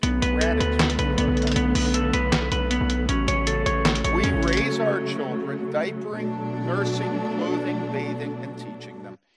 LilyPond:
<<
  \new Staff \with { instrumentName = "Clean electric guitar" } { \time 4/4 \key b \minor \tempo 4 = 157 b8 b'8 a'8 b'4 b'8 b4 | b8 b'8 a'8 b'4 b'8 b4 | cis'8 cis''8 a'8 cis''4 cis''8 cis'4~ | cis'2 r2 |
r1 | r1 | }
  \new Staff \with { instrumentName = "String section" } { \clef bass \time 4/4 \key b \minor <d a b>1~ | <d a b>1 | <cis fis a>1~ | <cis fis a>1 |
<b, fis a d'>1~ | <b, fis a d'>1 | }
  \new Staff \with { instrumentName = "808-style bass" } { \clef bass \time 4/4 \key b \minor b,,8 b,,8. d,16 d,8. cis,16 b,,8 b,,16 b,,8. | b,,8 b,,4 b,,4 b,,8. b,,8. | a,,8 a,,4 a,,4 a,,8 e,16 a,,8. | r1 |
r1 | r1 | }
  \new DrumStaff \with { instrumentName = "Drums" } \drummode { \time 4/4 hh8 hh8 hh8 hh8 <hc hh sn>16 hh16 hh8 hh8 hh32 hh32 hh32 hh32 | hh8 hho8 hh8 hh8 <hc hh sn>8 hh8 hh8 hh8 | hh8 hh8 hh8 hh8 <hc hh sn>16 hh16 hh8 hh8 hh32 hh32 hh32 hh32 | r4 r4 r4 r4 |
r4 r4 r4 r4 | r4 r4 r4 r4 | }
>>